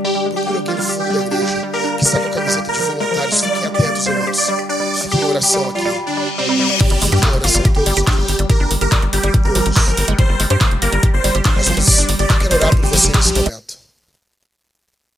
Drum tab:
CC |----------------|----------------|----------------|----------------|
HH |----------------|----------------|----------------|----------------|
CP |----------------|----------------|----------------|----------------|
BD |----------------|----------------|----------------|----------------|

CC |x---------------|----------------|----------------|----------------|
HH |x-oxxxoxx-oxx-ox|x-oxxxoxx-oxx-ox|x-oxxxoxx-oxx-ox|xxoxxxoxx-oxxxox|
CP |----x-------x---|----x-------x---|----x-------x---|----x-------x---|
BD |o---o---o---o---|o---o---o---o---|o---o---o---o---|o---o---o---o---|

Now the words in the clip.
Procure alguém no fundo da igreja que está com a camiseta de voluntários. Fiquem atentos, irmãos. Fiquem em oração aqui. Fiquem em oração todos aqui. Todos. Nós vamos. Eu quero orar por você nesse momento.